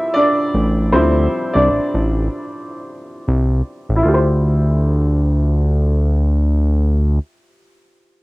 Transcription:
0.00 0.91 F3 medium
0.00 0.92 G3 soft
0.00 0.93 C4 medium
0.00 0.93 E4 medium
0.00 0.92 C5 medium
0.00 4.06 E5 medium
0.14 0.89 D4 medium
0.14 0.94 D5 medium
0.54 0.95 A1 medium
0.92 1.28 D2 medium
0.92 1.28 F3 soft
0.92 2.06 G3 soft
0.92 1.51 C4 medium
0.92 2.06 E4 medium
0.92 1.56 C5 medium
1.54 1.69 C2 medium
1.54 2.68 D4 medium
1.54 2.67 D5 medium
1.71 1.80 A1 soft
1.94 2.29 A1 medium
3.28 3.62 C2 medium
3.89 4.03 A1 medium
3.96 7.10 E4 medium
4.03 7.19 D2 medium
4.03 7.17 F4 medium
4.08 7.22 G4 medium
4.14 7.28 C5 medium

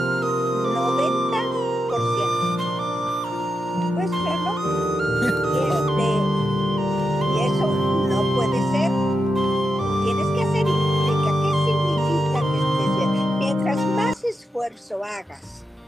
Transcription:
0.00 1.93 C3 medium
0.00 2.01 C3 soft
0.00 4.57 F3 medium
0.00 1.09 A#3 soft
0.00 1.93 C4 medium
0.00 1.93 C4 soft
0.00 0.61 F4 soft
0.00 4.58 A#4 medium
0.00 0.24 F6 medium
0.22 1.54 A#4 soft
0.22 0.66 D#6 medium
0.64 2.63 C5 soft
0.64 1.30 D6 medium
1.09 4.31 A#3 soft
1.29 1.53 C6 medium
1.52 3.66 A#4 soft
1.52 1.91 A#5 medium
1.90 2.58 D6 medium
1.90 1.94 D#6 medium
1.97 4.67 A#2 soft
1.97 4.60 D4 medium
2.41 3.75 F3 soft
2.58 2.81 C6 medium
2.79 3.25 D6 medium
2.87 4.19 D4 soft
3.24 3.88 A#5 medium
3.32 5.84 F4 soft
3.77 4.67 F3 soft
4.12 4.58 C6 medium
4.19 4.71 D4 soft
4.57 5.01 D#6 medium
4.62 7.32 D#2 medium
4.62 7.24 D3 medium
4.62 7.24 D4 soft
4.62 7.24 G4 medium
4.99 5.45 F6 medium
5.07 5.55 A#2 soft
5.44 5.90 D#6 medium
5.51 6.44 D3 soft
5.88 6.79 C6 medium
5.96 6.88 G3 soft
6.39 6.88 A#2 soft
6.78 7.32 D3 soft
6.78 7.23 A#5 medium
7.21 8.08 C6 medium
7.26 9.87 C2 soft
7.26 9.80 C3 medium
7.26 9.80 F3 medium
7.26 9.80 C4 medium
7.26 12.35 G4 medium
7.69 8.17 G2 soft
8.09 8.54 C6 medium
8.13 9.02 C3 soft
8.52 9.87 G3 soft
8.52 9.13 A#5 medium
8.96 9.45 G2 soft
9.35 9.87 C3 soft
9.35 9.80 C6 medium
9.79 12.44 G2 medium
9.79 12.36 D3 medium
9.79 12.36 A#3 medium
9.79 10.43 D6 medium
10.22 11.51 D3 soft
10.41 10.64 A#5 medium
10.65 11.95 A#3 soft
10.65 11.10 C6 medium
11.09 13.35 D4 medium
11.09 11.55 D6 medium
11.52 12.44 D3 soft
11.52 11.99 C6 medium
11.96 14.13 A#3 soft
11.96 12.37 A#5 medium
12.35 14.13 C3 soft
12.35 14.13 D#3 medium
12.35 14.13 C4 medium
12.35 14.13 A#4 medium
12.35 12.43 D6 soft
12.42 13.49 C6 medium
12.86 14.13 G3 soft
13.29 14.13 D#4 soft
13.75 14.13 G4 soft
13.75 14.13 A#5 medium

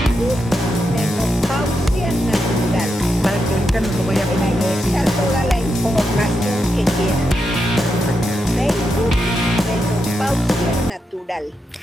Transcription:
0.06 0.25 A#1 medium
0.06 kick loud
0.06 open hi-hat medium
0.29 0.48 A#1 medium
0.29 open hi-hat soft
0.52 0.71 A#1 medium
0.52 snare loud
0.52 open hi-hat medium
0.73 0.93 A#1 medium
0.73 open hi-hat soft
0.97 1.16 G#2 medium
0.97 open hi-hat medium
1.19 1.38 A#1 medium
1.19 open hi-hat medium
1.42 1.61 A#1 medium
1.42 snare loud
1.42 open hi-hat medium
1.65 1.84 F1 medium
1.65 open hi-hat medium
1.87 2.07 A#1 medium
1.87 kick loud
1.87 open hi-hat medium
2.08 2.28 A#1 medium
2.08 open hi-hat soft
2.33 2.52 A#1 medium
2.33 snare loud
2.33 open hi-hat medium
2.56 2.75 A#1 medium
2.56 open hi-hat soft
2.77 2.97 G#2 medium
2.77 open hi-hat medium
3.01 3.20 A#1 medium
3.01 open hi-hat soft
3.22 3.42 A#1 medium
3.22 snare loud
3.22 open hi-hat medium
3.46 3.65 F1 medium
3.46 open hi-hat soft
3.68 3.88 A#1 medium
3.68 kick loud
3.68 open hi-hat medium
3.83 snare soft
3.91 4.11 A#1 medium
3.91 open hi-hat soft
4.14 4.33 A#1 medium
4.14 snare loud
4.14 open hi-hat medium
4.36 4.56 A#1 medium
4.36 open hi-hat soft
4.60 4.79 G#2 medium
4.60 open hi-hat medium
4.83 5.02 A#1 loud
4.83 open hi-hat soft
5.04 5.24 A#1 medium
5.04 snare loud
5.04 open hi-hat medium
5.28 5.47 F1 medium
5.28 open hi-hat soft
5.51 5.70 A#1 medium
5.51 kick loud
5.51 open hi-hat medium
5.72 5.92 A#1 medium
5.72 open hi-hat medium
5.95 6.15 A#1 medium
5.95 snare loud
5.95 open hi-hat medium
6.17 6.37 A#1 medium
6.17 open hi-hat medium
6.41 6.60 G#2 medium
6.41 open hi-hat medium
6.63 6.83 A#1 medium
6.63 open hi-hat soft
6.87 7.06 A#1 medium
6.87 snare loud
6.87 open hi-hat medium
7.08 7.29 F1 medium
7.08 open hi-hat soft
7.31 7.51 A#1 loud
7.31 7.51 A#2 medium
7.31 7.51 F3 medium
7.31 7.51 A#3 loud
7.31 kick loud
7.31 open hi-hat medium
7.54 7.75 A#1 medium
7.54 7.74 A#2 medium
7.54 7.74 F3 medium
7.54 7.74 A#3 loud
7.54 open hi-hat soft
7.77 7.97 A#1 medium
7.77 snare loud
7.77 open hi-hat medium
8.01 8.20 A#1 medium
8.01 open hi-hat soft
8.22 8.42 G#2 medium
8.22 open hi-hat medium
8.45 8.64 A#1 loud
8.45 open hi-hat soft
8.68 8.88 A#1 medium
8.68 snare loud
8.68 open hi-hat medium
8.91 9.10 F1 medium
8.91 open hi-hat soft
9.12 9.33 A#1 medium
9.12 9.31 A#2 loud
9.12 9.31 F3 medium
9.12 9.32 A#3 loud
9.12 kick loud
9.12 open hi-hat medium
9.35 9.55 A#1 medium
9.35 9.54 A#2 medium
9.35 9.55 F3 medium
9.35 9.55 A#3 medium
9.35 open hi-hat soft
9.58 9.78 A#1 medium
9.58 snare loud
9.58 open hi-hat medium
9.82 10.01 A#1 medium
9.82 open hi-hat soft
10.04 10.24 G#2 medium
10.04 open hi-hat medium
10.27 10.47 A#1 loud
10.27 open hi-hat medium
10.49 10.70 A#1 medium
10.49 snare loud
10.49 open hi-hat medium
10.73 10.90 F1 medium
10.73 open hi-hat medium

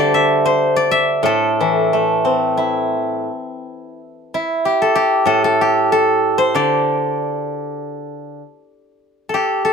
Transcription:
0.00 1.25 D3 medium
0.00 0.62 G3 medium
0.00 1.27 G4 medium
0.00 1.25 A4 medium
0.00 0.45 C5 medium
0.00 0.76 D5 medium
0.00 0.14 E5 medium
0.14 0.91 E5 medium
0.45 2.44 C5 medium
0.76 2.61 D5 medium
0.91 2.64 E5 medium
1.23 3.26 A2 medium
1.23 3.59 A4 medium
1.60 2.93 E3 soft
1.93 3.28 A3 soft
2.25 3.64 C4 soft
2.57 3.98 E4 soft
4.34 6.95 E4 soft
4.65 4.95 G4 medium
4.82 5.26 A4 medium
4.95 5.61 G4 medium
5.25 6.55 A2 soft
5.25 5.44 A4 medium
5.44 5.92 A4 medium
5.61 7.97 G4 medium
5.92 8.12 A4 medium
6.38 8.36 C5 medium
6.55 8.40 D3 soft
6.55 8.40 D5 medium
9.29 9.64 A4 soft
9.34 9.72 G4 medium
9.65 9.72 A4 medium

